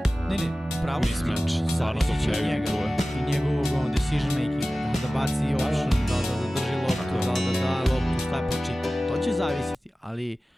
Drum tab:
HH |xxxxxx|xxxxxx|xxxxxx|xxxxxx|
SD |---o--|---o--|---o--|---o--|
BD |o--o--|o-----|o-----|o-----|

HH |xxx---|
SD |------|
BD |o-----|